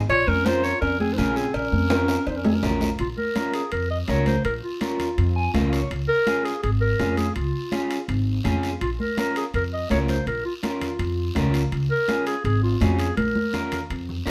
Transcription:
0.09 upright bass A#1, clarinet F4, alto saxophone C#5, cowbell, high conga, long guiro
0.27 upright bass F2, clarinet C#4, alto saxophone A#4, high conga
0.45 clean electric guitar C#4 F4 A#4, clarinet F4, alto saxophone C5, cowbell, high conga, short guiro
0.64 clarinet F4, alto saxophone C#5, short guiro
0.81 upright bass F2, clarinet C#4, alto saxophone A#4, cowbell, high conga, long guiro
1.00 clarinet C4, alto saxophone G#4, high conga
1.13 clarinet D#4, alto saxophone C5
1.18 upright bass A#1, clean electric guitar C#4 F4 G#4, clarinet C#4, alto saxophone A#4, cowbell, high conga, short guiro
1.36 clarinet C4, alto saxophone G#4, short guiro
1.54 upright bass A#1, clarinet C#4, alto saxophone A#4, cowbell, high conga, long guiro
1.72 upright bass F2, high conga
1.90 clean electric guitar C#4 F4 A#4, cowbell, high conga, high timbale, short guiro
2.08 high timbale, short guiro
2.27 upright bass F2, clarinet D#4, alto saxophone C5, cowbell, high conga, long guiro
2.36 clarinet C#4, alto saxophone A#4
2.44 clarinet C4, alto saxophone G#4, high conga, low timbale
2.54 clarinet C#4, alto saxophone A#4
2.63 upright bass A#1, clean electric guitar C#4 F4 A#4, cowbell, low timbale, short guiro
2.70 low conga
2.81 low conga, low timbale, short guiro
2.99 upright bass A#1, clarinet F4, high conga, high timbale, long guiro
3.18 clarinet A#4, high conga
3.35 clean electric guitar C#4 F4 A#4, high conga, high timbale, short guiro
3.54 clarinet G#4, high timbale, short guiro
3.72 upright bass F2, clarinet A#4, high conga, high timbale, long guiro
3.91 clarinet D#5
4.08 upright bass C#2, clean electric guitar C#4 F4 A#4, clarinet C#5, high conga, high timbale, low timbale, short guiro
4.26 clarinet C5, high conga, high timbale, short guiro
4.45 upright bass A#1, clarinet A#4, high conga, high timbale, long guiro
4.63 clarinet F4
4.81 clean electric guitar C#4 F4 A#4, clarinet F4, high conga, high timbale, short guiro
5.00 low conga, high timbale, short guiro
5.18 upright bass F2, high conga, high timbale, long guiro
5.36 clean electric guitar G#5
5.54 upright bass C#2, clean electric guitar C#4 F4 A#4 F5, high conga, low conga, high timbale, low timbale, short guiro
5.72 clean electric guitar C#5, high timbale, short guiro
5.91 upright bass C#2, high conga, high timbale, long guiro
6.08 clarinet A#4
6.27 clean electric guitar C#4 F4 G#4, high conga, high timbale, short guiro
6.45 clarinet G#4, high timbale, short guiro
6.63 upright bass G#1, clarinet G#4, high conga, high timbale, long guiro
6.81 clarinet A#4
6.99 upright bass F2, clean electric guitar C#4 F4 G#4, high conga, high timbale, low timbale, short guiro
7.17 clarinet G#4, high conga, high timbale, short guiro
7.35 upright bass C#2, clarinet F4, high conga, high timbale, long guiro
7.72 clean electric guitar C#4 F4 G#4, high conga, high timbale, short guiro
7.91 high timbale, short guiro
8.08 upright bass G#1, high conga, high timbale, long guiro
8.44 upright bass F2, clean electric guitar C#4 F4 G#4, high conga, low conga, high timbale, short guiro
8.63 high timbale, short guiro
8.81 upright bass A#1, clarinet F4, high conga, high timbale, long guiro
9.00 clarinet A#4, high conga
9.18 clean electric guitar C#4 F4 A#4, clarinet A#4, high conga, high timbale, short guiro
9.36 clarinet G#4, high timbale, short guiro
9.54 upright bass F2, clarinet A#4, high conga, high timbale, long guiro
9.74 clarinet D#5
9.90 upright bass C#2, clean electric guitar C#4 F4 A#4, clarinet C#5, high conga, high timbale, low timbale, short guiro
10.08 clarinet C5, high conga, high timbale, short guiro
10.27 upright bass A#1, clarinet A#4, high conga, high timbale, long guiro
10.45 clarinet F4
10.63 clean electric guitar C#4 F4 A#4, clarinet F4, high conga, high timbale, short guiro
10.81 low conga, high timbale, short guiro
10.99 upright bass F2, high conga, high timbale, long guiro
11.35 upright bass C#2, clean electric guitar C#4 F4 A#4, high conga, low conga, high timbale, low timbale, short guiro
11.54 high timbale, short guiro
11.72 upright bass C#2, high conga, high timbale, long guiro
11.91 clarinet A#4
12.08 clean electric guitar C#4 F4 G#4, high conga, high timbale, short guiro
12.26 clarinet G#4, high timbale, short guiro
12.44 upright bass G#1, clarinet G#4, high conga, high timbale, long guiro
12.63 clarinet F4
12.81 upright bass F2, clean electric guitar C#4 F4 G#4, clarinet F#4, high conga, high timbale, low timbale, short guiro
12.99 clarinet G#4, high timbale, short guiro
13.17 upright bass A#1, clarinet A#4, high conga, high timbale, long guiro
13.36 high conga
13.53 clean electric guitar C#4 F4 A#4, low conga, high timbale, short guiro
13.72 low conga, high timbale, short guiro
13.90 upright bass F2, high timbale, long guiro
14.09 low conga
14.26 upright bass C#2, clean electric guitar C#4 F4 A#4, short guiro

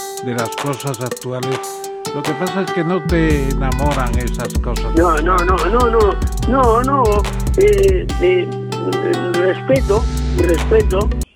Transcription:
Already playing: guzheng G4 A4 B4
0.17 closed hi-hat
0.38 guzheng A4, closed hi-hat
0.45 closed hi-hat
0.52 closed hi-hat
0.59 clap, closed hi-hat
0.66 closed hi-hat
0.73 closed hi-hat
0.80 closed hi-hat
0.87 closed hi-hat
0.94 closed hi-hat
1.01 closed hi-hat
1.06 closed hi-hat
1.11 cross-stick, closed hi-hat
1.17 closed hi-hat
1.21 closed hi-hat
1.43 guzheng G4, closed hi-hat
1.53 clap
1.63 open hi-hat
1.84 closed hi-hat
2.05 guzheng A4, closed hi-hat
2.26 guzheng G4, cross-stick, clap, closed hi-hat
2.47 guzheng F#4, closed hi-hat
2.67 guzheng G4
3.05 tine electric piano E3
3.09 808-style bass F#1, tine electric piano A3, guzheng A4, kick, closed hi-hat
3.14 tine electric piano F#4
3.30 808-style bass F#1, kick, open hi-hat
3.51 closed hi-hat
3.72 808-style bass F#1, guzheng B4, closed hi-hat
3.79 808-style bass F#1, kick, closed hi-hat
3.86 closed hi-hat
3.93 clap, closed hi-hat
4.00 closed hi-hat
4.07 closed hi-hat
4.13 808-style bass F#1, kick, closed hi-hat
4.20 closed hi-hat
4.27 closed hi-hat
4.34 closed hi-hat
4.40 closed hi-hat
4.45 cross-stick, closed hi-hat
4.50 closed hi-hat
4.55 808-style bass F#1, kick, closed hi-hat
4.76 guzheng A4, closed hi-hat
4.97 808-style bass F#1, kick, open hi-hat
5.17 closed hi-hat
5.38 guzheng B4, closed hi-hat
5.49 808-style bass F#1, kick
5.59 guzheng A4, clap, closed hi-hat
5.80 808-style bass F#1, guzheng G4, kick, closed hi-hat
6.00 808-style bass F#1, guzheng F#4, kick, closed hi-hat
6.12 cross-stick
6.22 808-style bass F#1, kick, closed hi-hat
6.27 closed hi-hat
6.32 closed hi-hat
6.37 tine electric piano B2, closed hi-hat
6.42 808-style bass G1, tine electric piano G3, guzheng G4, kick, closed hi-hat
6.47 tine electric piano G4
6.63 808-style bass G1, kick, open hi-hat
6.84 closed hi-hat
7.05 808-style bass G1, guzheng A4, closed hi-hat
7.12 808-style bass G1, kick, closed hi-hat
7.19 closed hi-hat
7.26 clap, closed hi-hat
7.33 closed hi-hat
7.40 closed hi-hat
7.47 808-style bass G1, kick, closed hi-hat
7.54 closed hi-hat
7.61 closed hi-hat
7.68 closed hi-hat
7.73 closed hi-hat
7.78 cross-stick, closed hi-hat
7.83 closed hi-hat
7.88 808-style bass G1, kick, closed hi-hat
8.09 guzheng G4, kick, snare
8.72 guzheng A4
8.93 guzheng G4
9.13 guzheng F#4
9.34 guzheng G4
9.72 tine electric piano D3
9.76 808-style bass B1, ambient pad D3 A3 B3 F#4, tine electric piano B3, guzheng A4, kick, closed hi-hat, crash, downlifter
9.81 tine electric piano A4
9.97 808-style bass B1, kick
10.17 closed hi-hat
10.39 808-style bass B1, guzheng B4, closed hi-hat
10.44 closed hi-hat
10.49 closed hi-hat
10.54 closed hi-hat
10.59 clap, closed hi-hat
10.80 808-style bass B1, kick, closed hi-hat
10.91 closed hi-hat
11.01 808-style bass B1, kick, closed hi-hat
11.11 cross-stick

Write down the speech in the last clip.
de las cosas actuales. Lo que pasa es que no te enamoran esas cosas no, actuales. No, no, no, no, no, no. Eh, eh, respeto, respeto,